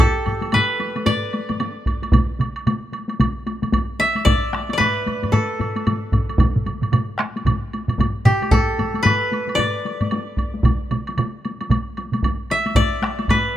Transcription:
Already playing: koto G4
0.00 koto A4, taiko low-mid, taiko high
0.26 taiko low-mid, taiko high, high woodblock
0.41 taiko high, high woodblock
0.52 koto B4, taiko low-mid, taiko high, high woodblock
0.80 taiko high, high woodblock
0.96 taiko high, high woodblock
1.06 koto D5, taiko low-mid, taiko high, high woodblock
1.33 taiko high, high woodblock
1.49 taiko low-mid, taiko high, high woodblock
1.60 taiko high, high woodblock
1.86 taiko, taiko high, high woodblock
2.03 taiko high, high woodblock
2.12 taiko, taiko mid, taiko high, high woodblock
2.40 taiko mid, taiko high, high woodblock
2.56 high woodblock
2.67 taiko mid, taiko high, high woodblock
2.93 taiko high, high woodblock
3.08 taiko high, high woodblock
3.20 taiko, taiko mid, taiko high, high woodblock
3.46 taiko high, high woodblock
3.62 taiko mid, taiko high, high woodblock
3.72 taiko, taiko high, high woodblock
4.00 koto E5, taiko high, high woodblock
4.15 taiko high, high woodblock
4.25 koto D5, taiko, taiko low-mid, taiko high, high woodblock
4.53 taiko rim, taiko high, high woodblock
4.70 koto D5, taiko high, high woodblock
4.78 koto B4, taiko low-mid, taiko high, high woodblock
5.06 taiko low-mid, taiko high, high woodblock
5.23 taiko low-mid, taiko high, high woodblock
5.32 koto A4, taiko low-mid, taiko high, high woodblock
5.60 taiko low-mid, taiko high, high woodblock
5.76 taiko high, high woodblock
5.87 taiko low-mid, taiko high, high woodblock
6.12 taiko, taiko low-mid, taiko high, high woodblock
6.29 taiko high, high woodblock
6.38 taiko, taiko low-mid, taiko mid, taiko high, high woodblock
6.56 taiko low-mid, taiko mid
6.66 taiko low-mid, taiko mid, taiko high, high woodblock
6.81 taiko low-mid, taiko mid, taiko high, high woodblock
6.92 taiko low-mid, taiko mid, taiko high, high woodblock
7.19 taiko rim, taiko high, high woodblock
7.36 taiko high, high woodblock
7.45 taiko, taiko low-mid, taiko mid, taiko high, high woodblock
7.73 taiko high, high woodblock
7.88 taiko low-mid, taiko mid, taiko high, high woodblock
7.98 taiko, taiko low-mid, taiko mid, taiko high, high woodblock
8.25 koto G4, taiko low-mid, taiko mid, taiko high, high woodblock
8.42 taiko high, high woodblock
8.51 koto A4, taiko, taiko low-mid, taiko high, high woodblock
8.79 taiko low-mid, taiko high, high woodblock
8.94 taiko high, high woodblock
9.03 koto B4, taiko low-mid, taiko high, high woodblock
9.32 taiko high, high woodblock
9.47 taiko high, high woodblock
9.55 koto D5, taiko low-mid, taiko high
9.59 high woodblock
9.85 taiko high, high woodblock
10.01 taiko low-mid, taiko high, high woodblock
10.11 taiko high, high woodblock
10.37 taiko, taiko high, high woodblock
10.54 taiko high
10.63 taiko, taiko mid, taiko high, high woodblock
10.91 taiko mid, taiko high, high woodblock
11.07 taiko high, high woodblock
11.17 taiko mid, taiko high, high woodblock
11.45 taiko high, high woodblock
11.61 taiko high, high woodblock
11.70 taiko, taiko mid, taiko high, high woodblock
11.97 taiko high, high woodblock
12.13 taiko mid, taiko high, high woodblock
12.23 taiko, taiko high, high woodblock
12.50 koto E5, taiko high, high woodblock
12.66 taiko high, high woodblock
12.75 koto D5, taiko, taiko low-mid, taiko high, high woodblock
13.03 taiko rim, taiko high, high woodblock
13.19 taiko high, high woodblock
13.28 koto B4, taiko, taiko low-mid, taiko high, high woodblock

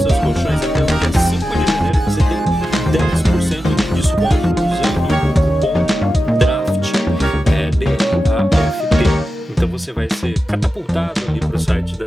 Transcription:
Already playing: analog synth pad C#3 G3 A#3 C#4, soft synth lead C#5
0.09 analog polysynth A#3 D#4 G4 C#5, soft synth lead F5, kick, closed hi-hat
0.23 analog synth bass D#2
0.36 analog synth bass F2, soft synth lead D#5, closed hi-hat
0.49 analog synth bass D#2, horn section D#4 G4 A#4
0.62 analog polysynth A#3 D#4 G4 C#5, clap, closed hi-hat
0.75 analog synth bass C#2, clap
0.88 analog synth bass D#2, horn section D#4 G4 A#4, clap, closed hi-hat
1.01 analog synth bass E2, clap, closed hi-hat
1.15 analog synth bass F2, analog synth pad C3 F3 G#3 D#4, analog polysynth G#3 D#4 F4 C5, soft synth lead G5, kick, crash
1.40 soft synth lead G#5, closed hi-hat
1.54 analog synth bass D#2, analog polysynth G#3 D#4 F4 C5
1.67 snare, clap, closed hi-hat
1.80 analog synth bass F2
1.93 soft synth lead G#5, kick, closed hi-hat
2.07 analog synth bass G#2
2.20 analog polysynth G#3 D#4 F4 C5, kick, closed hi-hat
2.46 analog synth bass F2, closed hi-hat
2.60 horn section F4 G#4 C5
2.72 analog polysynth G#3 D#4 F4 C5, snare, clap, closed hi-hat
2.86 analog synth bass D#2
2.99 analog synth bass D#2, horn section F4 G#4 C5, closed hi-hat
3.12 analog synth bass E2
3.25 analog synth bass F2, analog polysynth G#3 D#4 F4 C5, kick, closed hi-hat
3.51 closed hi-hat
3.65 analog synth bass D#2, analog polysynth G#3 D#4 F4 C5
3.77 snare, clap, closed hi-hat
3.91 analog synth bass F2
4.04 soft synth lead D#5, kick, closed hi-hat
4.17 analog synth bass G#2
4.25 soft synth lead G5
4.30 analog polysynth G#3 D#4 F4 G#4, soft synth lead F5, kick, closed hi-hat
4.44 analog synth bass F2
4.57 analog synth bass F3, closed hi-hat
4.70 horn section F4 G#4 C5
4.83 analog polysynth G#3 D#4 F4 C5, soft synth lead G5, snare, clap, closed hi-hat
4.96 analog synth bass F2
5.09 analog synth bass D#2, analog synth pad C#3 G3 A#3 D#4, analog polysynth A#3 D#4 G4 C#5, horn section G4 A#4 C#5, closed hi-hat
5.23 analog synth bass D2
5.36 analog synth bass D#2, soft synth lead C#5, kick, closed hi-hat
5.62 soft synth lead D#5, closed hi-hat
5.75 analog synth bass F2, analog polysynth A#3 D#4 G4 C#5
5.88 snare, clap, closed hi-hat
6.01 analog synth bass G2, soft synth lead F5
6.15 soft synth lead D#5, kick, closed hi-hat
6.28 analog synth bass A#2
6.41 analog polysynth A#3 D#4 G4 C5, kick, closed hi-hat
6.67 analog synth bass G2, closed hi-hat
6.81 horn section G4 A#4 C#5
6.93 analog polysynth A#3 D#4 G4 C#5, snare, clap, closed hi-hat
7.07 analog synth bass F2
7.20 analog synth bass C#2, horn section G4 A#4 C#5, closed hi-hat
7.34 analog synth bass D2
7.46 analog synth bass D#2, analog polysynth A#3 D#4 G4 C#5, kick, closed hi-hat
7.72 kick, closed hi-hat
7.86 analog synth bass C#2, analog polysynth A#3 D#4 G4 C#5
7.99 soft synth lead C#5, snare, clap, closed hi-hat
8.12 analog synth bass F2
8.25 kick, closed hi-hat
8.39 analog synth bass G2
8.52 analog synth bass D#2, analog polysynth A#3 D#4 G4 C#5, horn section G4 A#4 C#5, soft synth lead F5, kick, snare, crash
8.80 soft synth lead D#5
8.91 analog synth bass D#2, analog polysynth A#3 D#4 G4 C#5, horn section G4 A#4 C#5, kick, snare
9.04 analog synth bass D#2, analog polysynth A#3 D#4 G4 C#5, horn section G4 A#4 C#5, soft synth lead A#4, kick, snare, crash
9.57 analog synth bass F2, kick, closed hi-hat
9.83 closed hi-hat
9.96 analog synth bass D#2
10.10 snare, clap, closed hi-hat
10.23 analog synth bass F2
10.36 kick, closed hi-hat
10.49 analog synth bass G#2
10.62 kick, closed hi-hat
10.89 analog synth bass F2, closed hi-hat
11.15 snare, clap, closed hi-hat
11.28 analog synth bass D#2
11.41 analog synth bass D#2, closed hi-hat
11.55 analog synth bass E2
11.68 analog synth bass F2, kick, closed hi-hat
11.94 closed hi-hat

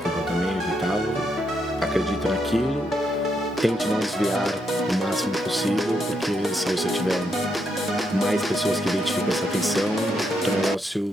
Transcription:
0.05 analog synth pad D2 D3 A3 F#4 A4, grand piano A4, supersaw synth D5
0.27 supersaw synth F#5
0.60 supersaw synth G#5
0.71 grand piano F#4
0.82 supersaw synth F#5
1.15 supersaw synth D5
1.37 grand piano E4
1.48 supersaw synth E5
1.81 analog synth pad G#4, supersaw synth D5
2.25 grand piano D4, supersaw synth B4
2.92 grand piano D4, supersaw synth A4
3.25 supersaw synth A4
3.58 analog synth pad B2 F#3 D#4 B4 F#5, supersaw synth D#4 B4, synth pluck B4, digital synth lead B4, kick, snare, closed hi-hat, riser
3.69 synth pluck F#4, closed hi-hat
3.80 synth pluck D#4, supersaw synth B4 D#5, digital synth lead D#5, open hi-hat, mid tom
3.91 synth pluck B3, closed hi-hat
4.02 synth pluck B4, kick, snare, closed hi-hat
4.13 synth pluck F#4, supersaw synth C#5 E5, digital synth lead E5, closed hi-hat
4.24 synth pluck D#4, open hi-hat
4.35 synth pluck B3, supersaw synth B4 D#5, digital synth lead D#5, closed hi-hat
4.46 synth pluck B4, kick, snare, closed hi-hat
4.57 synth pluck F#4, closed hi-hat
4.68 supersaw synth D#4 B4, synth pluck D#4, digital synth lead B4, open hi-hat
4.79 synth pluck B3, closed hi-hat
4.90 synth pluck B4, kick, snare, closed hi-hat
5.01 synth pluck F#4, supersaw synth A#4 C#5, digital synth lead C#5, closed hi-hat
5.12 synth pluck D#4, open hi-hat
5.23 synth pluck B3, closed hi-hat
5.34 supersaw synth D#4 B4, synth pluck B4, digital synth lead B4, analog synth pad G#5, kick, snare, closed hi-hat
5.45 synth pluck F#4, closed hi-hat
5.56 synth pluck D#4, open hi-hat
5.67 synth pluck B3, closed hi-hat
5.78 supersaw synth B3 G#4, digital synth lead G#4, synth pluck B4, kick, snare, closed hi-hat
5.89 synth pluck F#4, closed hi-hat
6.00 synth pluck D#4, open hi-hat
6.11 synth pluck B3, closed hi-hat
6.22 synth pluck B4, kick, snare, closed hi-hat
6.34 synth pluck F#4, closed hi-hat
6.45 synth pluck D#4, supersaw synth F#4 A#4, digital synth lead A#4, kick, open hi-hat
6.56 synth pluck B3, closed hi-hat, mid tom
6.67 synth pluck B4, kick, snare, closed hi-hat
6.78 supersaw synth B3 G#4, synth pluck F#4, digital synth lead G#4, closed hi-hat
6.89 synth pluck D#4, open hi-hat
7.00 synth pluck B3, closed hi-hat
7.11 analog synth pad G#2 D#3 B3 G#4 D#5, synth pluck G#4, supersaw synth B4 D#5, digital synth lead D#5, kick, snare, closed hi-hat
7.22 synth pluck D#4, closed hi-hat
7.33 synth pluck B3, supersaw synth D#5 F#5, digital synth lead F#5, open hi-hat, mid tom
7.44 synth pluck G#3, closed hi-hat
7.55 synth pluck G#4, kick, snare, closed hi-hat
7.66 synth pluck D#4, supersaw synth B4 G#5, digital synth lead G#5, closed hi-hat
7.77 synth pluck B3, open hi-hat
7.88 synth pluck G#3, supersaw synth D#5 F#5, digital synth lead F#5, closed hi-hat
7.99 synth pluck G#4, kick, snare, closed hi-hat
8.10 synth pluck D#4, closed hi-hat
8.21 synth pluck B3, supersaw synth B4 D#5, digital synth lead D#5, open hi-hat
8.32 synth pluck G#3, closed hi-hat
8.43 synth pluck G#4, kick, snare, closed hi-hat
8.54 synth pluck D#4, supersaw synth B4 D#5, digital synth lead D#5, closed hi-hat
8.65 synth pluck B3, open hi-hat
8.76 synth pluck G#3, closed hi-hat
8.87 synth pluck G#4, supersaw synth B4 D#5, digital synth lead D#5, kick, snare, closed hi-hat
8.98 synth pluck D#4, closed hi-hat
9.09 synth pluck B3, open hi-hat
9.20 synth pluck G#3, closed hi-hat
9.31 synth pluck G#4, supersaw synth G#4 B4, digital synth lead B4, kick, snare, closed hi-hat
9.42 synth pluck D#4, closed hi-hat
9.53 synth pluck B3, open hi-hat
9.64 synth pluck G#3, closed hi-hat
9.75 synth pluck G#4, kick, snare, closed hi-hat
9.87 synth pluck D#4, closed hi-hat
9.97 synth pluck B3, supersaw synth A#4 C#5, digital synth lead C#5, kick, open hi-hat
10.09 synth pluck G#3, closed hi-hat, mid tom
10.20 synth pluck G#4, kick, snare, closed hi-hat
10.31 synth pluck D#4, supersaw synth F#4 A#4, digital synth lead A#4, closed hi-hat
10.42 synth pluck B3, open hi-hat
10.53 synth pluck G#3, closed hi-hat
10.64 analog synth pad E2 E3 G#4 B4, synth pluck G#4, supersaw synth G#4 E5, digital synth lead E5, kick, snare, closed hi-hat, tambourine

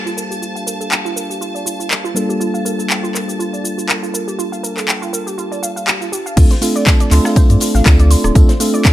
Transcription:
Already playing: tine electric piano G3 A#3 D4 F4 A4, ambient pad D4 G4 C5 F5, string machine A5
0.06 synth pluck F4, cabasa
0.17 synth pluck A#4, cabasa
0.31 synth pluck G4, cabasa
0.42 synth pluck F4, cabasa
0.56 synth pluck F5, cabasa
0.67 synth pluck A#4, cabasa
0.80 synth pluck A4, cabasa
0.92 synth pluck G5, clap, cabasa
1.05 synth pluck F4, cabasa
1.16 synth pluck A#4, cabasa
1.30 synth pluck G4, cabasa
1.41 synth pluck F4, cabasa
1.55 synth pluck D5, cabasa
1.66 synth pluck F4, cabasa
1.80 synth pluck F4, cabasa
1.91 synth pluck A#4, clap, cabasa
2.04 synth pluck F4, cabasa
2.15 tine electric piano G3 A#3 D4 F4 A4, synth pluck A#4, cabasa
2.29 synth pluck G4, cabasa
2.40 synth pluck F4, cabasa
2.54 synth pluck F5, cabasa
2.65 synth pluck A#4, cabasa
2.79 synth pluck A4, cabasa
2.90 synth pluck G5, clap, cabasa
3.04 synth pluck F4, cabasa
3.15 synth pluck A#4, clap, cabasa
3.28 synth pluck G4, cabasa
3.39 synth pluck F4, cabasa
3.53 synth pluck D5, cabasa
3.64 synth pluck F4, cabasa
3.78 synth pluck F4, cabasa
3.89 synth pluck A#4, clap, cabasa
4.03 synth pluck F4, cabasa
4.14 synth pluck A#4, cabasa
4.28 synth pluck G4, cabasa
4.39 synth pluck F4, cabasa
4.52 synth pluck F5, cabasa
4.64 synth pluck A#4, cabasa
4.77 synth pluck A4, clap, cabasa
4.88 synth pluck G5, clap, cabasa
5.02 synth pluck F4, cabasa
5.13 synth pluck A#4, cabasa
5.27 synth pluck G4, cabasa
5.38 synth pluck F4, cabasa
5.52 synth pluck D5, cabasa
5.63 synth pluck F5, cabasa
5.76 synth pluck F5, cabasa
5.87 synth pluck G4, clap, cabasa
6.01 synth pluck F4, cabasa
6.12 synth pluck G4, cabasa
6.26 synth pluck F5, cabasa
6.37 sub bass D2, tine electric piano A3 C4 D4 F4 A4, synth pluck F4, kick, closed hi-hat, crash, tambourine, cabasa
6.51 synth pluck C5, snare, closed hi-hat, cabasa
6.61 tine electric piano A3 C4 D4 F4 A4, synth pluck F4, open hi-hat, tambourine, cabasa
6.76 synth pluck D5, cabasa
6.87 synth pluck A5, kick, snare, clap, closed hi-hat, tambourine, cabasa
7.00 synth pluck D5, closed hi-hat, cabasa
7.10 sub bass D2, tine electric piano A3 C4 D4 F4 A4, synth pluck C6, snare, clap, open hi-hat, cabasa
7.25 synth pluck F5, cross-stick, snare, cabasa
7.36 synth pluck C5, kick, closed hi-hat, tambourine, cabasa
7.50 sub bass G2, synth pluck D5, closed hi-hat, cabasa
7.60 synth pluck F4, open hi-hat, tambourine, cabasa
7.75 sub bass A1, synth pluck F5, snare, cabasa
7.85 sub bass D2, tine electric piano A3 C4 D4 F4 A4, synth pluck D5, kick, cross-stick, snare, clap, closed hi-hat, tambourine, cabasa
8.00 synth pluck D5, closed hi-hat, cabasa
8.11 synth pluck C6, open hi-hat, tambourine, cabasa
8.24 sub bass D1, synth pluck D5, cross-stick, closed hi-hat, cabasa
8.35 sub bass D2, tine electric piano A3 C4 D4 F4 A4, synth pluck F4, kick, closed hi-hat, tambourine, cabasa
8.49 synth pluck C5, snare, closed hi-hat, cabasa
8.60 tine electric piano A3 C4 D4 F4 A4, synth pluck F4, open hi-hat, tambourine, cabasa
8.74 synth pluck D5, cabasa
8.85 synth pluck A5, kick, snare, clap, closed hi-hat, tambourine, cabasa

